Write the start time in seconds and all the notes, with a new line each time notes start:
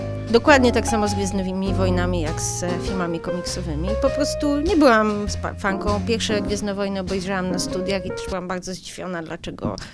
Already playing: G#1 D5
0.27 snare
0.45 E1 G#3 C#4 D4 F#4 E5, brush sweep, kick, snare
0.87 G#5
1.05 F#1, kick, snare, hi-hat pedal
1.47 muted upright bass stroke
1.66 G1 G3 A#3 C4 F4, brush sweep, kick, snare
2.26 A#1 G#4, kick, snare, hi-hat pedal
2.68 G3 A#3 C4 G4, snare
2.86 D#2 A#4, brush sweep, kick, snare
3.28 C5
3.46 C2, kick, snare, hi-hat pedal
3.87 C#5, snare
4.06 B1 D#5, brush sweep, kick, snare
4.66 D#2, kick, snare, hi-hat pedal
5.08 snare
5.26 F2, brush sweep, kick, snare
5.69 F#3 A3 D#4 F4
5.87 F#2, kick, snare, hi-hat pedal
6.29 A#2 G#3 C4 C#4 D#4
6.47 F2, brush sweep, kick, snare
7.07 D#2, kick, snare, hi-hat pedal
7.49 G#3 C4 C#4 D#4 C5
7.67 C#2, brush sweep, kick, snare
7.71 C#5
8.08 A#4, muted upright bass stroke
8.27 C2, kick, snare, hi-hat pedal